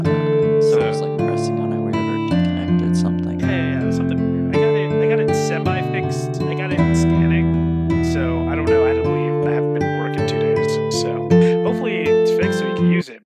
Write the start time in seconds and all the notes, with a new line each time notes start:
0.04 D3 A3 D4 A4
0.42 A3
0.80 G4
1.18 A2 F4
1.93 E4
2.31 F2 D4
2.68 F3
3.43 C3 C4
3.81 A3
4.18 A3
4.53 D3 A4
4.90 A3
5.28 G4
5.65 B2 F#4
6.03 C3
6.40 D3 F#4
6.71 D4
6.77 E2 E3 G3 B3 E4
7.15 E3
7.54 B3
7.90 B2 E4
8.67 A4
9.04 D3 D4 F4
9.42 D4
9.81 G4
10.18 A2 A4
10.56 B4
10.93 F4
11.30 F3 A4
11.67 A3
12.06 A4
12.42 G3 C5
12.78 F3